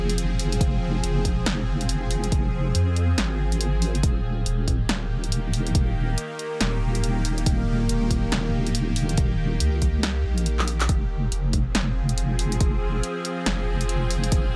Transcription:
0.00 0.59 F1 loud
0.00 3.99 F3 medium
0.00 4.00 C4 medium
0.00 4.00 G#4 medium
0.10 closed hi-hat medium
0.18 closed hi-hat medium
0.40 open hi-hat medium
0.52 closed hi-hat medium
0.61 1.02 F1 loud
0.61 kick loud
0.61 closed hi-hat medium
1.04 1.45 F1 loud
1.04 closed hi-hat medium
1.25 kick medium
1.25 closed hi-hat medium
1.46 2.31 F1 loud
1.46 snare loud
1.46 closed hi-hat medium
1.81 closed hi-hat medium
1.89 closed hi-hat medium
2.11 open hi-hat medium
2.24 closed hi-hat medium
2.32 2.74 F1 medium
2.32 kick loud
2.32 closed hi-hat medium
2.75 3.16 F2 loud
2.75 closed hi-hat medium
2.96 closed hi-hat medium
3.18 4.02 G#1 loud
3.18 snare loud
3.18 closed hi-hat medium
3.52 closed hi-hat medium
3.61 closed hi-hat medium
3.82 open hi-hat medium
3.95 closed hi-hat medium
4.03 4.45 D#1 loud
4.03 10.85 D#3 medium
4.03 10.85 A#3 medium
4.03 10.85 G4 loud
4.03 kick loud
4.03 closed hi-hat medium
4.46 4.88 D#1 loud
4.46 closed hi-hat medium
4.68 kick medium
4.68 closed hi-hat medium
4.89 5.74 D#1 loud
4.89 snare loud
4.89 closed hi-hat medium
5.24 closed hi-hat medium
5.32 closed hi-hat medium
5.54 open hi-hat medium
5.67 closed hi-hat medium
5.75 6.16 D#1 loud
5.75 kick loud
5.75 closed hi-hat medium
6.18 closed hi-hat medium
6.39 closed hi-hat medium
6.61 7.45 D#1 loud
6.61 snare loud
6.61 closed hi-hat medium
6.95 closed hi-hat medium
7.04 closed hi-hat medium
7.25 open hi-hat medium
7.38 closed hi-hat medium
7.46 7.88 D#1 loud
7.46 kick loud
7.46 closed hi-hat medium
7.89 8.31 D#1 loud
7.89 closed hi-hat medium
8.11 kick medium
8.11 closed hi-hat medium
8.32 9.16 D#1 loud
8.32 snare loud
8.32 closed hi-hat medium
8.67 closed hi-hat medium
8.75 closed hi-hat medium
8.96 open hi-hat loud
9.09 closed hi-hat medium
9.18 9.59 D#1 loud
9.18 kick loud
9.18 closed hi-hat medium
9.60 10.24 C#2 loud
9.60 closed hi-hat medium
9.82 kick medium
9.82 closed hi-hat medium
10.03 snare loud
10.03 closed hi-hat medium
10.25 10.88 A#1 loud
10.38 closed hi-hat medium
10.46 closed hi-hat medium
10.59 clap medium
10.68 open hi-hat loud
10.80 clap loud
10.80 closed hi-hat medium
10.89 11.31 F1 loud
10.89 14.56 F3 medium
10.89 14.56 C4 medium
10.89 14.56 G#4 medium
10.89 kick loud
10.89 closed hi-hat medium
11.32 11.74 F1 loud
11.32 closed hi-hat medium
11.53 kick medium
11.53 closed hi-hat medium
11.75 12.59 F1 loud
11.75 snare loud
11.75 closed hi-hat medium
12.09 closed hi-hat medium
12.18 closed hi-hat medium
12.39 open hi-hat medium
12.52 closed hi-hat medium
12.61 13.02 F1 loud
12.61 kick loud
12.61 closed hi-hat medium
13.03 closed hi-hat medium
13.25 closed hi-hat medium
13.46 14.31 F1 loud
13.46 snare loud
13.46 closed hi-hat medium
13.81 closed hi-hat medium
13.89 closed hi-hat medium
14.11 open hi-hat medium
14.24 closed hi-hat medium
14.32 14.56 F1 loud
14.32 kick loud
14.32 closed hi-hat medium

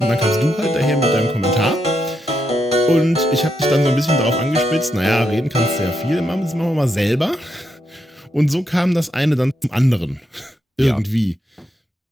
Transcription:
0.00 0.20 G3 medium
0.00 0.19 B3 medium
0.00 0.19 D5 medium
0.21 0.46 F#3 loud
0.21 1.00 A3 medium
0.21 1.00 F#5 medium
0.62 0.82 E3 loud
0.82 1.02 C3 loud
1.02 1.28 D3 loud
1.02 1.28 B3 medium
1.02 2.68 E5 medium
1.44 1.64 E3 medium
1.44 1.70 C4 medium
1.64 1.84 F#3 medium
1.85 2.11 E3 loud
1.85 2.11 C#4 medium
2.28 2.49 C#3 loud
2.28 2.55 E4 medium
2.49 2.70 B2 medium
2.72 2.99 B2 medium
2.72 2.99 F#4 loud
2.72 3.59 F#5 medium
3.15 3.44 C3 medium
3.15 3.38 A4 medium
3.38 3.61 G4 medium
3.62 3.91 D3 medium
3.62 3.84 F#4 medium
3.62 3.91 D5 medium
3.85 4.08 E4 medium
4.08 4.38 C3 medium
4.08 4.31 D4 medium
4.08 4.38 E5 medium
4.32 4.55 E4 medium
4.55 4.86 B2 medium
4.55 5.51 F#4 medium
4.55 5.52 D#5 medium
5.05 5.36 A2 medium
5.55 10.05 E2 medium
5.55 10.07 E3 medium
5.55 10.07 G3 medium
5.55 10.05 G4 medium
5.55 10.05 E5 medium

